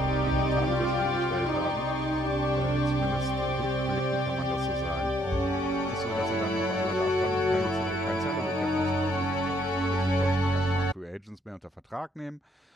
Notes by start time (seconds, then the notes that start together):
Already playing: C2 C3 D#4 G4 D5 G5 C6 C#6, impact
0.32 taiko
0.71 F4
1.47 D#4
2.24 C2 C3 D4 G4 D5 G5
3.02 C4
5.32 F#1 F#2 C#4 A4 C#5 F#5 D7, taiko
6.09 E4
6.86 F#4
7.62 E4
8.39 F#1 F#2 D#4 A4 C#5 F#5
9.17 C#4